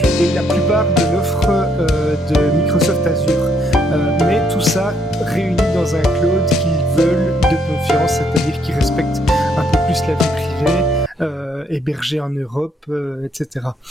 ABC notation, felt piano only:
X:1
M:4/4
L:1/8
Q:1/4=65
K:F
V:1 name="Felt piano"
[Fc] [Fd] [Af] [Af]2 [Fd] [Fc] [Ec] | [dg] [Af]3 [Ae] [Fd]2 [Ec] | [cg] [Af]3 [ca] [Af] [Ae] [Fd] |]
V:2 name="Felt piano"
[G,A,D]4- [G,A,D] [G,A,D] z2 | [F,A,D]8 | z3 [G,A,D] z4 |]